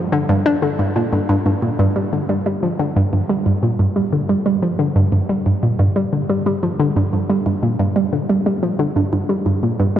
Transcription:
0.12 0.20 D3 loud
0.29 0.34 G2 loud
0.46 0.57 D4 loud
0.62 0.67 D3 medium
0.79 0.91 G2 medium
0.96 1.04 A#2 medium
1.13 1.17 G2 medium
1.29 1.34 G2 loud
1.46 1.51 G2 medium
1.62 1.70 A#2 medium
1.79 1.87 G2 loud
1.96 2.04 G3 medium
2.13 2.20 D3 medium
2.29 2.37 G3 medium
2.46 2.54 G3 medium
2.63 2.70 F3 medium
2.79 2.87 D3 medium
2.96 3.01 G2 loud
3.13 3.20 G2 medium
3.29 3.37 G3 medium
3.46 3.51 G2 medium
3.63 3.70 A#2 medium
3.79 3.87 G2 loud
3.96 4.04 G3 medium
4.12 4.20 D3 medium
4.29 4.37 G3 medium
4.46 4.54 G3 medium
4.63 4.70 F3 medium
4.79 4.87 D3 loud
4.96 5.01 G2 loud
5.12 5.20 G2 medium
5.29 5.37 G3 medium
5.46 5.51 G2 medium
5.63 5.70 A#2 medium
5.79 5.87 G2 loud
5.96 6.04 G3 medium
6.13 6.20 D3 medium
6.29 6.37 G3 medium
6.46 6.54 G3 medium
6.63 6.70 F3 medium
6.80 6.87 D3 loud
6.96 7.01 G2 loud
7.13 7.21 G2 medium
7.30 7.37 G3 medium
7.46 7.51 G2 medium
7.63 7.70 A#2 medium
7.80 7.87 G2 loud
7.96 8.04 G3 medium
8.13 8.20 D3 medium
8.29 8.37 G3 medium
8.46 8.54 G3 medium
8.63 8.70 F3 medium
8.79 8.87 D3 loud
8.96 9.01 G2 loud
9.13 9.20 G2 medium
9.29 9.37 G3 medium
9.46 9.51 G2 medium
9.63 9.70 A#2 medium
9.80 9.87 G2 loud

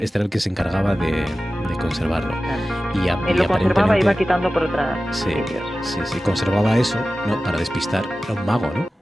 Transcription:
0.59 8.88 A#1 medium
0.59 4.77 A#3 medium
0.59 0.70 A#3 medium
0.59 4.77 C#4 medium
0.59 4.78 F4 medium
0.59 4.78 G#4 medium
0.59 8.88 C5 medium
0.59 4.78 C5 medium
0.59 4.77 G#5 medium
0.74 0.80 A#3 medium
0.86 0.93 A#3 medium
1.00 1.06 G#3 medium
1.12 1.23 A#3 medium
1.26 1.32 A#4 medium
1.26 cross-stick medium
1.39 1.49 A#4 medium
1.53 1.59 F3 medium
1.65 1.72 G#3 medium
1.79 1.85 A#3 medium
1.91 1.95 A#3 medium
1.91 cross-stick medium
2.05 2.09 A#3 medium
2.17 2.28 A#3 medium
2.31 2.38 A#4 medium
2.43 2.54 A#4 medium
2.57 2.64 F3 medium
2.70 2.81 A#3 medium
2.84 2.90 A#3 medium
2.96 3.03 A#3 medium
3.10 3.16 G#3 medium
3.23 3.33 A#3 medium
3.37 3.43 A#4 medium
3.37 cross-stick medium
3.49 3.60 A#4 medium
3.63 3.69 F3 medium
3.75 3.82 G#3 medium
3.90 3.96 A#3 medium
4.02 4.06 A#3 medium
4.02 cross-stick medium
4.16 4.20 A#3 medium
4.28 4.39 A#3 medium
4.42 4.48 A#4 medium
4.54 4.65 A#4 medium
4.69 4.75 F3 medium
4.79 8.88 A#3 medium
4.79 4.91 A#3 medium
4.79 8.88 C#4 medium
4.79 8.88 F4 medium
4.79 8.88 G#4 medium
4.79 8.88 C5 medium
4.79 8.88 A#5 medium
4.95 5.01 A#3 medium
5.07 5.14 A#3 medium
5.21 5.27 G#3 medium
5.34 5.44 A#3 medium
5.47 5.54 A#4 medium
5.47 cross-stick medium
5.59 5.70 A#4 medium
5.74 5.80 F3 medium
5.86 5.93 G#3 medium
6.00 6.06 A#3 medium
6.12 6.17 A#3 medium
6.12 cross-stick medium
6.27 6.30 A#3 medium
6.39 6.49 A#3 medium
6.53 6.59 A#4 medium
6.65 6.76 A#4 medium
6.79 6.85 F3 medium
6.91 7.02 A#3 medium
7.05 7.11 A#3 medium
7.17 7.25 A#3 medium
7.32 7.38 G#3 medium
7.44 7.55 A#3 medium
7.58 7.64 A#4 medium
7.58 cross-stick medium
7.71 7.81 A#4 medium
7.84 7.90 F3 medium
7.96 8.03 G#3 medium
8.11 8.17 A#3 medium
8.23 8.30 A#3 medium
8.23 cross-stick medium
8.37 8.40 A#3 medium
8.49 8.53 A#3 medium
8.63 8.67 A#3 medium
8.75 8.82 A#4 medium

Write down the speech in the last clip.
este era el que se encargaba de, de conservarlo. Claro. Y, a- Él y lo conservaba y iba quitando por otros Sí, sitios. sí, sí, conservaba eso, ¿no? Para despistar. Era un mago, ¿no?